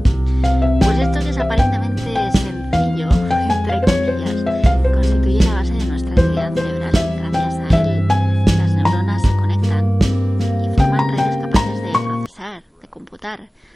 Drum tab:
SD |oooooooo|oooooooo|oooooooo|oooooooo|
BD |o-o-o-o-|o-o-o-o-|o-o-o-o-|o-o-o-o-|